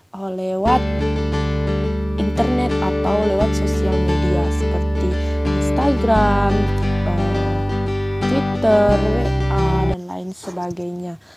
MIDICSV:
0, 0, Header, 1, 3, 480
1, 0, Start_track
1, 0, Tempo, 685714
1, 461, Time_signature, 4, 2, 24, 8
1, 6957, End_track
2, 0, Start_track
2, 0, Title_t, "Steel-string acoustic guitar"
2, 0, Program_c, 0, 25
2, 459, Note_on_c, 0, 50, 60
2, 468, Note_on_c, 0, 55, 62
2, 474, Note_on_c, 0, 62, 66
2, 474, Note_on_c, 0, 69, 72
2, 683, Note_off_c, 0, 50, 0
2, 691, Note_on_c, 0, 50, 42
2, 695, Note_off_c, 0, 62, 0
2, 696, Note_off_c, 0, 55, 0
2, 704, Note_off_c, 0, 69, 0
2, 704, Note_on_c, 0, 55, 45
2, 704, Note_on_c, 0, 62, 56
2, 712, Note_on_c, 0, 69, 55
2, 803, Note_off_c, 0, 69, 0
2, 811, Note_on_c, 0, 69, 43
2, 816, Note_off_c, 0, 62, 0
2, 817, Note_off_c, 0, 50, 0
2, 820, Note_off_c, 0, 55, 0
2, 825, Note_on_c, 0, 62, 44
2, 829, Note_on_c, 0, 55, 38
2, 919, Note_off_c, 0, 55, 0
2, 924, Note_off_c, 0, 62, 0
2, 924, Note_on_c, 0, 50, 59
2, 927, Note_on_c, 0, 55, 65
2, 928, Note_off_c, 0, 69, 0
2, 933, Note_on_c, 0, 62, 65
2, 936, Note_on_c, 0, 69, 66
2, 1161, Note_off_c, 0, 50, 0
2, 1161, Note_off_c, 0, 55, 0
2, 1169, Note_on_c, 0, 50, 53
2, 1169, Note_on_c, 0, 55, 55
2, 1173, Note_off_c, 0, 62, 0
2, 1173, Note_off_c, 0, 69, 0
2, 1181, Note_on_c, 0, 62, 52
2, 1181, Note_on_c, 0, 69, 58
2, 1276, Note_off_c, 0, 69, 0
2, 1284, Note_off_c, 0, 62, 0
2, 1284, Note_on_c, 0, 69, 44
2, 1291, Note_off_c, 0, 55, 0
2, 1292, Note_on_c, 0, 62, 37
2, 1297, Note_off_c, 0, 50, 0
2, 1299, Note_on_c, 0, 55, 33
2, 1519, Note_off_c, 0, 69, 0
2, 1527, Note_off_c, 0, 62, 0
2, 1527, Note_on_c, 0, 69, 40
2, 1532, Note_off_c, 0, 55, 0
2, 1535, Note_on_c, 0, 62, 40
2, 1540, Note_on_c, 0, 55, 39
2, 1649, Note_on_c, 0, 50, 57
2, 1652, Note_off_c, 0, 55, 0
2, 1656, Note_off_c, 0, 69, 0
2, 1658, Note_off_c, 0, 62, 0
2, 1660, Note_on_c, 0, 55, 56
2, 1667, Note_on_c, 0, 62, 58
2, 1669, Note_on_c, 0, 69, 58
2, 1875, Note_off_c, 0, 50, 0
2, 1880, Note_off_c, 0, 55, 0
2, 1884, Note_on_c, 0, 50, 67
2, 1888, Note_on_c, 0, 55, 67
2, 1889, Note_off_c, 0, 62, 0
2, 1891, Note_off_c, 0, 69, 0
2, 1897, Note_on_c, 0, 62, 71
2, 1900, Note_on_c, 0, 69, 66
2, 2127, Note_off_c, 0, 50, 0
2, 2135, Note_off_c, 0, 55, 0
2, 2135, Note_on_c, 0, 50, 51
2, 2136, Note_off_c, 0, 62, 0
2, 2143, Note_off_c, 0, 69, 0
2, 2143, Note_on_c, 0, 55, 55
2, 2145, Note_on_c, 0, 62, 49
2, 2152, Note_on_c, 0, 69, 56
2, 2249, Note_off_c, 0, 69, 0
2, 2258, Note_on_c, 0, 69, 44
2, 2260, Note_off_c, 0, 62, 0
2, 2261, Note_off_c, 0, 50, 0
2, 2265, Note_off_c, 0, 55, 0
2, 2268, Note_on_c, 0, 62, 38
2, 2276, Note_on_c, 0, 55, 35
2, 2372, Note_off_c, 0, 55, 0
2, 2374, Note_on_c, 0, 50, 60
2, 2377, Note_off_c, 0, 62, 0
2, 2378, Note_off_c, 0, 69, 0
2, 2381, Note_on_c, 0, 55, 70
2, 2386, Note_on_c, 0, 62, 70
2, 2386, Note_on_c, 0, 69, 67
2, 2601, Note_off_c, 0, 50, 0
2, 2605, Note_off_c, 0, 55, 0
2, 2609, Note_on_c, 0, 50, 51
2, 2612, Note_off_c, 0, 62, 0
2, 2614, Note_on_c, 0, 55, 47
2, 2620, Note_on_c, 0, 62, 54
2, 2624, Note_off_c, 0, 69, 0
2, 2633, Note_on_c, 0, 69, 54
2, 2736, Note_off_c, 0, 69, 0
2, 2737, Note_off_c, 0, 50, 0
2, 2740, Note_off_c, 0, 55, 0
2, 2740, Note_off_c, 0, 62, 0
2, 2745, Note_on_c, 0, 69, 47
2, 2749, Note_on_c, 0, 62, 42
2, 2761, Note_on_c, 0, 55, 38
2, 2846, Note_off_c, 0, 55, 0
2, 2849, Note_off_c, 0, 62, 0
2, 2854, Note_off_c, 0, 69, 0
2, 2855, Note_on_c, 0, 55, 62
2, 2857, Note_on_c, 0, 50, 63
2, 2857, Note_on_c, 0, 62, 74
2, 2863, Note_on_c, 0, 69, 75
2, 3085, Note_off_c, 0, 50, 0
2, 3094, Note_on_c, 0, 50, 48
2, 3095, Note_off_c, 0, 55, 0
2, 3097, Note_off_c, 0, 62, 0
2, 3103, Note_on_c, 0, 55, 48
2, 3104, Note_off_c, 0, 69, 0
2, 3105, Note_on_c, 0, 62, 55
2, 3112, Note_on_c, 0, 69, 54
2, 3215, Note_off_c, 0, 69, 0
2, 3220, Note_off_c, 0, 50, 0
2, 3224, Note_on_c, 0, 69, 49
2, 3225, Note_off_c, 0, 55, 0
2, 3226, Note_off_c, 0, 62, 0
2, 3235, Note_on_c, 0, 62, 41
2, 3240, Note_on_c, 0, 55, 39
2, 3458, Note_off_c, 0, 69, 0
2, 3465, Note_off_c, 0, 62, 0
2, 3466, Note_on_c, 0, 69, 43
2, 3473, Note_off_c, 0, 55, 0
2, 3473, Note_on_c, 0, 62, 40
2, 3483, Note_on_c, 0, 55, 37
2, 3573, Note_off_c, 0, 55, 0
2, 3578, Note_on_c, 0, 50, 56
2, 3582, Note_on_c, 0, 55, 62
2, 3583, Note_off_c, 0, 62, 0
2, 3586, Note_off_c, 0, 69, 0
2, 3591, Note_on_c, 0, 62, 60
2, 3596, Note_on_c, 0, 69, 63
2, 3808, Note_off_c, 0, 50, 0
2, 3816, Note_off_c, 0, 55, 0
2, 3816, Note_on_c, 0, 50, 70
2, 3818, Note_off_c, 0, 62, 0
2, 3820, Note_off_c, 0, 69, 0
2, 3825, Note_on_c, 0, 55, 66
2, 3826, Note_on_c, 0, 62, 84
2, 3828, Note_on_c, 0, 69, 74
2, 4047, Note_off_c, 0, 50, 0
2, 4056, Note_off_c, 0, 55, 0
2, 4056, Note_on_c, 0, 50, 48
2, 4060, Note_off_c, 0, 62, 0
2, 4065, Note_on_c, 0, 55, 56
2, 4067, Note_off_c, 0, 69, 0
2, 4068, Note_on_c, 0, 62, 58
2, 4074, Note_on_c, 0, 69, 56
2, 4168, Note_off_c, 0, 69, 0
2, 4173, Note_off_c, 0, 62, 0
2, 4176, Note_on_c, 0, 69, 46
2, 4180, Note_off_c, 0, 50, 0
2, 4182, Note_off_c, 0, 55, 0
2, 4182, Note_on_c, 0, 62, 41
2, 4191, Note_on_c, 0, 55, 38
2, 4295, Note_off_c, 0, 55, 0
2, 4299, Note_on_c, 0, 43, 76
2, 4301, Note_off_c, 0, 62, 0
2, 4301, Note_off_c, 0, 69, 0
2, 4302, Note_on_c, 0, 50, 70
2, 4303, Note_on_c, 0, 55, 67
2, 4309, Note_on_c, 0, 62, 72
2, 4310, Note_on_c, 0, 59, 71
2, 4311, Note_on_c, 0, 67, 73
2, 4531, Note_off_c, 0, 55, 0
2, 4538, Note_off_c, 0, 59, 0
2, 4539, Note_on_c, 0, 55, 46
2, 4541, Note_off_c, 0, 62, 0
2, 4542, Note_off_c, 0, 43, 0
2, 4543, Note_off_c, 0, 50, 0
2, 4546, Note_on_c, 0, 59, 53
2, 4548, Note_off_c, 0, 67, 0
2, 4549, Note_on_c, 0, 62, 57
2, 4557, Note_on_c, 0, 67, 64
2, 4656, Note_off_c, 0, 67, 0
2, 4662, Note_off_c, 0, 55, 0
2, 4664, Note_on_c, 0, 67, 51
2, 4665, Note_off_c, 0, 59, 0
2, 4665, Note_off_c, 0, 62, 0
2, 4673, Note_on_c, 0, 59, 41
2, 4673, Note_on_c, 0, 62, 43
2, 4678, Note_on_c, 0, 55, 38
2, 4770, Note_off_c, 0, 55, 0
2, 4772, Note_on_c, 0, 43, 73
2, 4773, Note_off_c, 0, 59, 0
2, 4775, Note_off_c, 0, 62, 0
2, 4778, Note_off_c, 0, 67, 0
2, 4778, Note_on_c, 0, 50, 69
2, 4778, Note_on_c, 0, 55, 71
2, 4781, Note_on_c, 0, 59, 67
2, 4783, Note_on_c, 0, 62, 68
2, 4786, Note_on_c, 0, 67, 70
2, 5015, Note_off_c, 0, 55, 0
2, 5017, Note_off_c, 0, 59, 0
2, 5018, Note_off_c, 0, 43, 0
2, 5021, Note_off_c, 0, 50, 0
2, 5023, Note_off_c, 0, 62, 0
2, 5023, Note_on_c, 0, 55, 56
2, 5025, Note_off_c, 0, 67, 0
2, 5025, Note_on_c, 0, 59, 52
2, 5032, Note_on_c, 0, 62, 51
2, 5040, Note_on_c, 0, 67, 57
2, 5132, Note_off_c, 0, 67, 0
2, 5140, Note_off_c, 0, 62, 0
2, 5141, Note_on_c, 0, 67, 45
2, 5143, Note_off_c, 0, 55, 0
2, 5144, Note_off_c, 0, 59, 0
2, 5148, Note_on_c, 0, 62, 45
2, 5153, Note_on_c, 0, 59, 40
2, 5163, Note_on_c, 0, 55, 39
2, 5376, Note_off_c, 0, 67, 0
2, 5384, Note_on_c, 0, 67, 49
2, 5385, Note_off_c, 0, 62, 0
2, 5388, Note_off_c, 0, 59, 0
2, 5393, Note_off_c, 0, 55, 0
2, 5394, Note_on_c, 0, 62, 46
2, 5400, Note_on_c, 0, 59, 41
2, 5404, Note_on_c, 0, 55, 38
2, 5495, Note_off_c, 0, 55, 0
2, 5499, Note_off_c, 0, 59, 0
2, 5503, Note_off_c, 0, 67, 0
2, 5503, Note_on_c, 0, 55, 55
2, 5506, Note_off_c, 0, 62, 0
2, 5507, Note_on_c, 0, 59, 57
2, 5515, Note_on_c, 0, 62, 59
2, 5516, Note_on_c, 0, 67, 69
2, 5742, Note_off_c, 0, 55, 0
2, 5744, Note_off_c, 0, 59, 0
2, 5748, Note_off_c, 0, 62, 0
2, 5749, Note_off_c, 0, 67, 0
2, 5749, Note_on_c, 0, 43, 62
2, 5749, Note_on_c, 0, 50, 71
2, 5752, Note_on_c, 0, 55, 71
2, 5759, Note_on_c, 0, 59, 73
2, 5759, Note_on_c, 0, 67, 77
2, 5762, Note_on_c, 0, 62, 74
2, 5972, Note_off_c, 0, 55, 0
2, 5979, Note_off_c, 0, 59, 0
2, 5980, Note_on_c, 0, 55, 52
2, 5984, Note_off_c, 0, 62, 0
2, 5985, Note_off_c, 0, 43, 0
2, 5985, Note_off_c, 0, 50, 0
2, 5987, Note_off_c, 0, 67, 0
2, 5987, Note_on_c, 0, 59, 54
2, 5992, Note_on_c, 0, 62, 56
2, 5995, Note_on_c, 0, 67, 58
2, 6084, Note_off_c, 0, 67, 0
2, 6093, Note_on_c, 0, 67, 46
2, 6097, Note_off_c, 0, 62, 0
2, 6099, Note_off_c, 0, 59, 0
2, 6100, Note_off_c, 0, 55, 0
2, 6106, Note_on_c, 0, 62, 41
2, 6107, Note_on_c, 0, 59, 36
2, 6114, Note_on_c, 0, 55, 32
2, 6217, Note_off_c, 0, 67, 0
2, 6223, Note_off_c, 0, 55, 0
2, 6223, Note_off_c, 0, 62, 0
2, 6224, Note_off_c, 0, 59, 0
2, 6225, Note_on_c, 0, 48, 72
2, 6231, Note_on_c, 0, 55, 71
2, 6232, Note_on_c, 0, 52, 77
2, 6238, Note_on_c, 0, 62, 72
2, 6243, Note_on_c, 0, 67, 73
2, 6450, Note_off_c, 0, 52, 0
2, 6453, Note_off_c, 0, 55, 0
2, 6458, Note_on_c, 0, 52, 50
2, 6462, Note_off_c, 0, 48, 0
2, 6462, Note_on_c, 0, 55, 53
2, 6463, Note_off_c, 0, 62, 0
2, 6469, Note_off_c, 0, 67, 0
2, 6472, Note_on_c, 0, 62, 56
2, 6477, Note_on_c, 0, 67, 59
2, 6574, Note_off_c, 0, 67, 0
2, 6579, Note_off_c, 0, 52, 0
2, 6580, Note_off_c, 0, 55, 0
2, 6582, Note_off_c, 0, 62, 0
2, 6582, Note_on_c, 0, 67, 49
2, 6590, Note_on_c, 0, 62, 42
2, 6601, Note_on_c, 0, 55, 37
2, 6693, Note_off_c, 0, 55, 0
2, 6696, Note_on_c, 0, 48, 67
2, 6700, Note_off_c, 0, 67, 0
2, 6701, Note_off_c, 0, 62, 0
2, 6701, Note_on_c, 0, 55, 69
2, 6706, Note_on_c, 0, 52, 75
2, 6710, Note_on_c, 0, 62, 65
2, 6710, Note_on_c, 0, 67, 76
2, 6930, Note_off_c, 0, 52, 0
2, 6936, Note_off_c, 0, 48, 0
2, 6937, Note_off_c, 0, 55, 0
2, 6941, Note_off_c, 0, 62, 0
2, 6944, Note_off_c, 0, 67, 0
2, 6957, End_track
3, 0, Start_track
3, 0, Title_t, "Fingered electric bass"
3, 0, Program_c, 1, 33
3, 459, Note_on_c, 1, 38, 55
3, 2356, Note_off_c, 1, 38, 0
3, 2389, Note_on_c, 1, 38, 62
3, 4279, Note_off_c, 1, 38, 0
3, 4307, Note_on_c, 1, 31, 62
3, 6194, Note_off_c, 1, 31, 0
3, 6219, Note_on_c, 1, 36, 63
3, 6957, Note_off_c, 1, 36, 0
3, 6957, End_track
0, 0, End_of_file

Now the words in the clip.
uh, lewat internet atau lewat sosial media seperti Instagram, uh, Twitter, WA dan lain sebagainya.